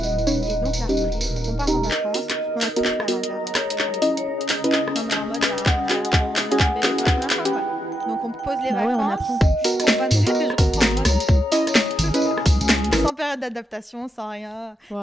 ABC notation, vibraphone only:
X:1
M:4/4
L:1/16
Q:"Swing 16ths" 1/4=128
K:G#m
V:1 name="Vibraphone"
d z2 d2 z2 d z6 a z | d z2 d2 z2 d z6 c z | c z2 c2 z2 d z6 B z | f z2 f2 z2 g f z2 f2 z2 =g |
=g z2 g g z2 g g z g z g z g z | d z2 d2 z2 d z6 c z | c z2 c2 z2 d z6 B z |]